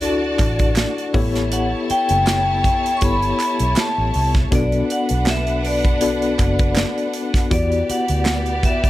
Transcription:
0.00 0.35 D2 medium
0.00 1.16 D4 medium
0.00 1.14 E4 medium
0.00 1.10 F#4 medium
0.00 1.17 F#4 medium
0.00 0.02 A4 medium
0.00 1.01 A4 medium
0.00 0.02 D5 medium
0.00 1.10 D5 medium
0.00 1.11 D5 medium
0.00 1.01 D5 medium
0.00 1.10 A5 medium
0.00 closed hi-hat medium
0.39 0.84 A1 medium
0.39 kick medium
0.39 clap medium
0.39 closed hi-hat medium
0.59 kick medium
0.59 closed hi-hat medium
0.76 snare loud
0.76 clap medium
0.76 closed hi-hat medium
0.98 closed hi-hat soft
1.14 1.73 A1 medium
1.14 2.35 B3 loud
1.14 2.35 E4 medium
1.14 4.48 E4 medium
1.14 2.35 G4 medium
1.14 2.35 A4 medium
1.14 4.48 C#5 medium
1.14 2.35 C#5 loud
1.14 4.48 A5 medium
1.14 kick loud
1.14 open hi-hat medium
1.35 snare soft
1.35 closed hi-hat soft
1.52 1.70 F#5 medium
1.52 closed hi-hat medium
1.90 2.92 G5 loud
1.90 muted fingered electric bass stroke soft
1.90 closed hi-hat medium
2.09 2.69 F#1 loud
2.09 closed hi-hat medium
2.27 snare loud
2.27 clap medium
2.27 closed hi-hat medium
2.64 kick medium
2.64 closed hi-hat medium
2.86 closed hi-hat soft
2.97 3.03 C#6 medium
3.01 3.31 G1 medium
3.01 4.01 B3 medium
3.01 4.01 E4 medium
3.01 4.01 G4 medium
3.01 4.01 A4 medium
3.01 4.01 C#5 medium
3.01 3.80 B5 loud
3.01 kick medium
3.01 closed hi-hat medium
3.22 closed hi-hat soft
3.40 clap medium
3.40 closed hi-hat medium
3.59 3.73 B1 medium
3.59 closed hi-hat medium
3.76 4.32 A5 loud
3.76 snare loud
3.76 clap medium
3.76 closed hi-hat medium
3.98 4.11 A1 medium
4.14 4.44 C2 loud
4.14 open hi-hat soft
4.35 kick loud
4.35 snare soft
4.35 closed hi-hat medium
4.51 4.81 B1 loud
4.51 5.51 B3 medium
4.51 5.51 D4 medium
4.51 7.48 D4 medium
4.51 5.51 F#4 medium
4.51 5.51 A4 medium
4.51 7.48 B4 medium
4.51 5.51 D5 medium
4.51 4.92 D5 medium
4.51 7.48 F#5 medium
4.51 kick loud
4.51 closed hi-hat medium
4.72 closed hi-hat soft
4.90 5.29 F#5 loud
4.90 closed hi-hat medium
5.09 6.36 B1 loud
5.09 closed hi-hat medium
5.26 5.63 E5 medium
5.26 snare loud
5.26 clap medium
5.26 closed hi-hat medium
5.47 closed hi-hat soft
5.65 7.11 D5 medium
5.65 open hi-hat medium
5.85 kick loud
5.85 closed hi-hat soft
6.01 7.00 B3 medium
6.01 7.01 D4 medium
6.01 7.01 F#4 medium
6.01 7.01 A4 medium
6.01 7.01 D5 medium
6.01 closed hi-hat loud
6.22 closed hi-hat soft
6.39 6.84 F#1 loud
6.39 kick medium
6.39 clap medium
6.39 closed hi-hat medium
6.59 kick medium
6.59 closed hi-hat medium
6.76 snare loud
6.76 clap medium
6.76 closed hi-hat loud
6.98 closed hi-hat soft
7.14 closed hi-hat medium
7.34 kick medium
7.34 snare soft
7.34 closed hi-hat medium
7.51 7.81 E2 loud
7.51 8.50 B3 medium
7.51 8.90 B3 medium
7.51 8.50 E4 medium
7.51 8.50 F#4 medium
7.51 8.50 G4 medium
7.51 8.90 G4 medium
7.51 8.50 D5 medium
7.51 8.90 D5 loud
7.51 7.91 D5 medium
7.51 kick loud
7.51 closed hi-hat medium
7.72 closed hi-hat soft
7.90 8.67 F#5 loud
7.90 muted fingered electric bass stroke soft
7.90 closed hi-hat medium
8.08 8.67 D2 medium
8.08 closed hi-hat medium
8.25 snare loud
8.25 clap medium
8.25 closed hi-hat medium
8.46 closed hi-hat soft
8.63 8.90 E5 medium
8.63 kick medium
8.63 closed hi-hat medium
8.84 kick medium
8.84 closed hi-hat medium

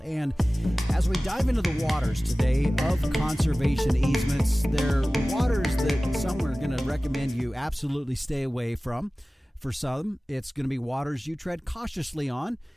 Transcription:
0.40 1.09 A1 loud
0.40 kick loud
0.40 shaker medium
0.54 shaker soft
0.64 muted conga medium
0.64 high conga medium
0.78 finger snap medium
0.78 shaker medium
0.90 kick loud
0.90 high conga medium
0.90 shaker medium
1.04 muted conga soft
1.04 shaker soft
1.15 1.24 E1 loud
1.15 finger snap medium
1.15 low conga medium
1.29 shaker medium
1.40 1.58 E1 medium
1.40 kick loud
1.40 muted conga medium
1.40 high conga medium
1.40 shaker medium
1.54 shaker soft
1.65 2.34 A1 medium
1.65 finger snap medium
1.65 kick medium
1.65 high conga medium
1.65 low conga medium
1.78 mid tom medium
1.78 muted conga soft
1.78 shaker medium
1.90 finger snap medium
1.90 kick loud
1.90 shaker medium
2.03 mid tom medium
2.03 high conga loud
2.03 low conga medium
2.03 shaker soft
2.29 muted conga soft
2.29 shaker medium
2.39 3.09 A1 loud
2.39 2.47 A3 loud
2.39 kick loud
2.39 shaker medium
2.54 shaker soft
2.65 2.77 A3 medium
2.65 muted conga medium
2.65 high conga medium
2.78 2.89 C4 loud
2.78 finger snap medium
2.78 mid tom medium
2.78 shaker medium
2.90 kick loud
2.90 high conga medium
2.90 shaker medium
3.03 3.14 D4 medium
3.03 muted conga soft
3.03 low conga medium
3.03 shaker soft
3.15 3.24 E1 loud
3.15 3.27 A3 loud
3.15 finger snap medium
3.15 low conga medium
3.29 shaker medium
3.39 3.58 A1 loud
3.39 3.52 E3 medium
3.39 kick loud
3.39 muted conga soft
3.39 low conga loud
3.39 shaker medium
3.54 shaker soft
3.64 4.34 G1 medium
3.64 3.77 A3 loud
3.64 kick medium
3.64 high conga loud
3.64 low conga loud
3.78 3.89 A4 loud
3.78 muted conga soft
3.78 shaker medium
3.90 kick loud
3.90 shaker medium
4.03 4.13 C4 loud
4.03 mid tom medium
4.03 high conga loud
4.03 shaker soft
4.15 4.27 A3 loud
4.15 finger snap medium
4.28 muted conga soft
4.28 shaker medium
4.40 5.09 A1 loud
4.40 4.47 A3 loud
4.40 8.36 C4 medium
4.40 8.36 G4 medium
4.40 8.36 D5 medium
4.40 8.36 E5 medium
4.40 kick loud
4.40 shaker medium
4.54 shaker soft
4.64 4.77 A3 medium
4.64 muted conga soft
4.64 high conga medium
4.78 4.89 C4 loud
4.78 finger snap medium
4.78 shaker medium
4.90 kick loud
4.90 high conga medium
4.90 shaker medium
5.03 5.14 D4 medium
5.03 muted conga soft
5.03 shaker soft
5.15 5.24 E1 loud
5.15 5.27 A3 loud
5.15 finger snap medium
5.15 low conga loud
5.29 shaker medium
5.40 5.58 E1 loud
5.40 5.52 E3 medium
5.40 kick loud
5.40 muted conga medium
5.40 high conga loud
5.40 shaker medium
5.54 shaker soft
5.65 6.34 A1 medium
5.65 5.77 A3 loud
5.65 finger snap medium
5.65 kick medium
5.65 high conga loud
5.65 low conga medium
5.78 5.89 A4 loud
5.78 mid tom medium
5.78 muted conga soft
5.78 shaker medium
5.90 finger snap medium
5.90 kick loud
5.90 shaker medium
6.03 6.14 C4 loud
6.03 mid tom medium
6.03 high conga loud
6.03 low conga medium
6.03 shaker soft
6.15 6.27 A3 loud
6.28 muted conga medium
6.28 shaker medium
6.40 7.09 A1 loud
6.40 6.47 A3 loud
6.40 kick loud
6.40 shaker medium
6.54 shaker soft
6.64 6.77 A3 medium
6.64 muted conga soft
6.64 high conga medium
6.78 6.89 C4 loud
6.78 finger snap medium
6.78 mid tom medium
6.78 shaker medium
6.89 kick loud
6.89 high conga medium
6.89 shaker medium
7.03 7.14 D4 medium
7.03 muted conga soft
7.03 low conga medium
7.03 shaker soft
7.14 7.24 E1 loud
7.14 7.27 A3 loud
7.14 finger snap medium
7.14 low conga medium
7.29 shaker medium
7.39 7.58 A1 loud
7.39 7.52 E3 medium
7.39 kick loud
7.39 muted conga medium
7.39 low conga loud
7.39 shaker medium
7.54 shaker soft
7.64 8.34 A1 medium
7.64 7.77 A3 loud
7.64 kick medium
7.64 high conga loud
7.64 low conga medium
7.78 7.89 A4 loud
7.78 muted conga soft
7.78 shaker medium
7.90 kick loud
7.90 shaker medium
8.03 8.14 C4 loud
8.03 mid tom medium
8.03 high conga loud
8.03 shaker soft
8.15 8.27 A3 loud
8.15 finger snap medium
8.28 muted conga soft
8.28 shaker medium

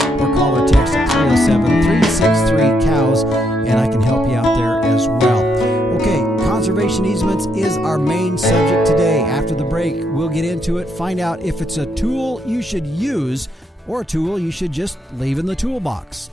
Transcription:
0.00 0.80 D3 medium
0.00 0.80 A3 soft
0.00 0.17 C#4 medium
0.00 0.35 F#4 medium
0.18 0.54 C#4 medium
0.36 0.73 F#4 medium
0.55 0.81 C#4 medium
0.73 2.28 E2 medium
0.73 1.84 E4 medium
0.73 kick loud
0.92 1.09 D4 medium
0.92 1.28 D4 medium
1.09 1.47 G#3 medium
1.09 1.27 C#4 medium
1.09 clap medium
1.27 1.48 B3 medium
1.27 1.65 D4 soft
1.47 1.64 G#3 medium
1.47 2.28 G#3 medium
1.66 2.18 E3 medium
1.66 2.01 D4 medium
1.84 2.21 E4 medium
2.02 2.28 D4 soft
2.02 snare medium
2.21 5.19 A2 medium
2.21 3.30 E4 medium
2.58 3.68 A3 medium
2.95 4.05 C#4 soft
3.31 4.43 E4 medium
3.69 5.29 A3 medium
4.06 4.81 C#4 medium
4.44 5.20 E4 medium
4.83 5.29 C#4 medium
5.21 8.42 A2 medium
5.21 6.37 F#4 medium
5.60 6.78 B3 medium
5.99 7.20 D#4 medium
6.38 7.61 F#4 medium
6.80 8.51 B3 soft
7.21 8.04 D#4 soft
7.63 8.56 F#4 medium
8.07 8.53 D#4 soft
8.43 13.30 A2 medium
8.47 13.34 E3 medium
8.51 13.38 A3 medium
8.51 13.41 C#4 medium
8.58 13.45 A4 medium

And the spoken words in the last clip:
or call or text at 307 363 COWS and I can help you out there as well. Okay, conservation easements is our main subject today. After the break, we'll get into it, find out if it's a tool you should use or a tool you should just leave in the toolbox.